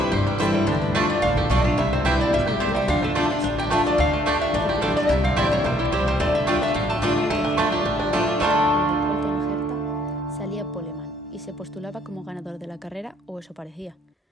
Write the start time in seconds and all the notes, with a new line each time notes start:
Already playing: G3
0.00 C4 E4 B4
0.12 G1 G2 G4 C5
0.27 G3 B4
0.38 E3 G3 C4 E4 A4 C5 G5
0.54 G3 G#4
0.67 D2 D3 D4 A4
0.82 B4
0.95 D3 A3 D4 F4 G4 C5 D5 A5
1.10 D4 D5
1.22 A1 A2 D4 F5
1.37 G4 A4
1.50 B1 D3 A3 D4 F4 D5 A5
1.64 A3 D4 F4 F5
1.78 C2 C3 E4 E5
1.93 C4 C5
2.05 E3 G3 C4 E4 G4 B4 C5 G5
2.20 E4 D5
2.33 G1 B2 G3 E5
2.48 G4
2.60 C3 C4 E4 C5 G5
2.75 G3 E5
2.88 D2 D3 D4 F5
3.03 A3 A4
3.15 D3 A3 D4 F4 G4 D5 A5
3.30 D4 F4
3.43 A1 A2 D4
3.58 G4 G5
3.70 D3 A3 D4 F4 D5 E5 A5
3.85 A3 D4 F4 D5
3.98 D2 D3 D4 F5
4.14 A3
4.26 D3 A3 D4 F4 G4 D5 A5
4.41 D4 E5
4.54 A1 E3 D4 D5
4.69 F4 G4
4.81 D3 A3 D4 F4 A4 D5 A5
4.97 A3 D5
5.09 C2 C3 E4 E5
5.24 C4 F5
5.36 A1 E3 G3 C4 E4 G4 C5 D5 G5
5.52 E4 C#5
5.64 B1 B2 G3 C5
5.79 E4 G4
5.92 C2 C3 C4 E4 G4 C5 G5
6.07 G3 C5
6.20 D2 D3 A3 D5
6.35 E5
6.47 D3 A3 D4 F4 D5 G5 A5
6.62 D4 F4 E5
6.74 A1 A2 G4 F5
6.89 A3 A5
7.02 D3 A3 D4 F4 D5 A5
7.18 A3
7.30 D2 D3 A3
7.45 D4
7.57 D3 A3 D4 F4 D5 A5
7.72 D4 F4 G4
7.85 A1 A2 D4
8.00 D4
8.13 D3 A3 D4 F4 D5 A5
8.28 D4
8.40 D2 D3 A3 D4 F4 D5 A5
8.44 F4 A4